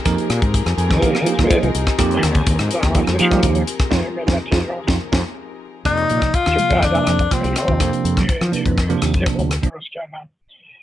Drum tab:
HH |xxxxxxxxx-xxxxxx|xxxxxxxxxxxxxxxx|----------------|xxxxxxxxxxxxxxx-|
SD |r-r--r-r-r-r---r|r-r--r-r-r-r---r|o--o-o--o-o-----|r--r-r--r-r-r-r-|
BD |o--oo--oo--oo--o|o--oo--oo--oo--o|o--o-o--o-o-----|o--oo--oo--oo--o|

HH |xxxxxxxxxxxxxxxx|
SD |r--r-r--r-r-r-r-|
BD |o--oo--oo--oo--o|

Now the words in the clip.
حزب زحمتکشان ملت ایران که بعدا هم اینها نیروی سوم رو درست کردن